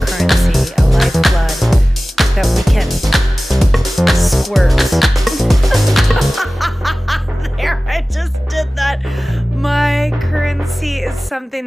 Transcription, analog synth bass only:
0, 0, Header, 1, 2, 480
1, 0, Start_track
1, 0, Key_signature, -4, "minor"
1, 0, Tempo, 472441
1, 793, Time_signature, 4, 2, 24, 8
1, 11474, End_track
2, 0, Start_track
2, 0, Title_t, "Analog synth bass"
2, 0, Program_c, 0, 38
2, 201, Note_on_c, 0, 41, 80
2, 500, Note_off_c, 0, 41, 0
2, 555, Note_on_c, 0, 36, 95
2, 645, Note_off_c, 0, 36, 0
2, 793, Note_on_c, 0, 36, 99
2, 1101, Note_off_c, 0, 36, 0
2, 1163, Note_on_c, 0, 40, 101
2, 1241, Note_off_c, 0, 40, 0
2, 1643, Note_on_c, 0, 34, 96
2, 1807, Note_off_c, 0, 34, 0
2, 2473, Note_on_c, 0, 34, 84
2, 2648, Note_off_c, 0, 34, 0
2, 2713, Note_on_c, 0, 29, 102
2, 3021, Note_off_c, 0, 29, 0
2, 3082, Note_on_c, 0, 32, 105
2, 3161, Note_off_c, 0, 32, 0
2, 3561, Note_on_c, 0, 36, 98
2, 3726, Note_off_c, 0, 36, 0
2, 3802, Note_on_c, 0, 29, 88
2, 3880, Note_off_c, 0, 29, 0
2, 4042, Note_on_c, 0, 41, 84
2, 4341, Note_off_c, 0, 41, 0
2, 4392, Note_on_c, 0, 36, 92
2, 4484, Note_off_c, 0, 36, 0
2, 4632, Note_on_c, 0, 36, 97
2, 4941, Note_off_c, 0, 36, 0
2, 5001, Note_on_c, 0, 40, 106
2, 5080, Note_off_c, 0, 40, 0
2, 5481, Note_on_c, 0, 34, 103
2, 5646, Note_off_c, 0, 34, 0
2, 5832, Note_on_c, 0, 32, 97
2, 6261, Note_off_c, 0, 32, 0
2, 6312, Note_on_c, 0, 37, 90
2, 6404, Note_off_c, 0, 37, 0
2, 6553, Note_on_c, 0, 29, 82
2, 8211, Note_off_c, 0, 29, 0
2, 8232, Note_on_c, 0, 36, 85
2, 9410, Note_off_c, 0, 36, 0
2, 9432, Note_on_c, 0, 34, 86
2, 10370, Note_off_c, 0, 34, 0
2, 10393, Note_on_c, 0, 29, 83
2, 11474, Note_off_c, 0, 29, 0
2, 11474, End_track
0, 0, End_of_file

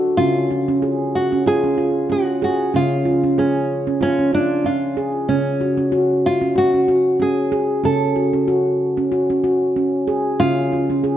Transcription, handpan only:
0, 0, Header, 1, 2, 480
1, 0, Start_track
1, 0, Key_signature, 7, "major"
1, 0, Tempo, 638298
1, 142, Time_signature, 4, 2, 24, 8
1, 8395, End_track
2, 0, Start_track
2, 0, Title_t, "Handpan"
2, 0, Program_c, 0, 114
2, 0, Note_on_c, 0, 50, 67
2, 0, Note_on_c, 0, 66, 74
2, 109, Note_off_c, 0, 50, 0
2, 139, Note_on_c, 0, 61, 67
2, 142, Note_off_c, 0, 66, 0
2, 144, Note_on_c, 0, 49, 66
2, 381, Note_off_c, 0, 61, 0
2, 381, Note_on_c, 0, 65, 51
2, 513, Note_on_c, 0, 61, 65
2, 514, Note_off_c, 0, 65, 0
2, 619, Note_on_c, 0, 68, 56
2, 621, Note_off_c, 0, 61, 0
2, 860, Note_off_c, 0, 68, 0
2, 994, Note_on_c, 0, 61, 60
2, 1100, Note_on_c, 0, 65, 66
2, 1101, Note_off_c, 0, 61, 0
2, 1232, Note_on_c, 0, 61, 64
2, 1233, Note_off_c, 0, 65, 0
2, 1337, Note_on_c, 0, 65, 61
2, 1340, Note_off_c, 0, 61, 0
2, 1576, Note_on_c, 0, 61, 66
2, 1579, Note_off_c, 0, 65, 0
2, 1818, Note_off_c, 0, 61, 0
2, 1821, Note_on_c, 0, 68, 75
2, 2031, Note_off_c, 0, 49, 0
2, 2060, Note_off_c, 0, 68, 0
2, 2061, Note_on_c, 0, 61, 70
2, 2067, Note_on_c, 0, 49, 74
2, 2297, Note_on_c, 0, 65, 57
2, 2301, Note_off_c, 0, 61, 0
2, 2431, Note_off_c, 0, 65, 0
2, 2434, Note_on_c, 0, 61, 61
2, 2540, Note_off_c, 0, 61, 0
2, 2543, Note_on_c, 0, 68, 68
2, 2781, Note_off_c, 0, 68, 0
2, 2910, Note_on_c, 0, 61, 64
2, 3013, Note_on_c, 0, 65, 72
2, 3018, Note_off_c, 0, 61, 0
2, 3149, Note_off_c, 0, 65, 0
2, 3150, Note_on_c, 0, 61, 58
2, 3255, Note_on_c, 0, 65, 58
2, 3258, Note_off_c, 0, 61, 0
2, 3493, Note_on_c, 0, 61, 63
2, 3497, Note_off_c, 0, 65, 0
2, 3736, Note_off_c, 0, 61, 0
2, 3737, Note_on_c, 0, 68, 66
2, 3953, Note_off_c, 0, 49, 0
2, 3978, Note_off_c, 0, 68, 0
2, 3978, Note_on_c, 0, 49, 68
2, 3978, Note_on_c, 0, 61, 74
2, 4217, Note_on_c, 0, 66, 58
2, 4219, Note_off_c, 0, 61, 0
2, 4343, Note_on_c, 0, 61, 65
2, 4351, Note_off_c, 0, 66, 0
2, 4452, Note_on_c, 0, 66, 68
2, 4455, Note_off_c, 0, 61, 0
2, 4696, Note_off_c, 0, 66, 0
2, 4823, Note_on_c, 0, 61, 63
2, 4931, Note_on_c, 0, 66, 68
2, 4935, Note_off_c, 0, 61, 0
2, 5065, Note_on_c, 0, 61, 60
2, 5068, Note_off_c, 0, 66, 0
2, 5174, Note_on_c, 0, 66, 65
2, 5176, Note_off_c, 0, 61, 0
2, 5412, Note_on_c, 0, 61, 63
2, 5417, Note_off_c, 0, 66, 0
2, 5654, Note_on_c, 0, 68, 74
2, 5656, Note_off_c, 0, 61, 0
2, 5869, Note_off_c, 0, 49, 0
2, 5894, Note_on_c, 0, 61, 74
2, 5897, Note_off_c, 0, 68, 0
2, 5900, Note_on_c, 0, 49, 66
2, 6134, Note_on_c, 0, 66, 56
2, 6137, Note_off_c, 0, 61, 0
2, 6266, Note_on_c, 0, 61, 65
2, 6270, Note_off_c, 0, 66, 0
2, 6374, Note_on_c, 0, 66, 63
2, 6377, Note_off_c, 0, 61, 0
2, 6617, Note_off_c, 0, 66, 0
2, 6748, Note_on_c, 0, 61, 64
2, 6856, Note_on_c, 0, 66, 67
2, 6858, Note_off_c, 0, 61, 0
2, 6991, Note_off_c, 0, 66, 0
2, 6993, Note_on_c, 0, 61, 60
2, 7097, Note_on_c, 0, 66, 64
2, 7100, Note_off_c, 0, 61, 0
2, 7339, Note_off_c, 0, 66, 0
2, 7342, Note_on_c, 0, 61, 64
2, 7577, Note_on_c, 0, 68, 70
2, 7582, Note_off_c, 0, 61, 0
2, 7791, Note_off_c, 0, 49, 0
2, 7819, Note_off_c, 0, 68, 0
2, 7819, Note_on_c, 0, 61, 77
2, 7825, Note_on_c, 0, 49, 62
2, 8061, Note_off_c, 0, 61, 0
2, 8064, Note_on_c, 0, 65, 54
2, 8195, Note_on_c, 0, 61, 64
2, 8196, Note_off_c, 0, 65, 0
2, 8300, Note_on_c, 0, 68, 64
2, 8302, Note_off_c, 0, 61, 0
2, 8395, Note_off_c, 0, 49, 0
2, 8395, Note_off_c, 0, 68, 0
2, 8395, End_track
0, 0, End_of_file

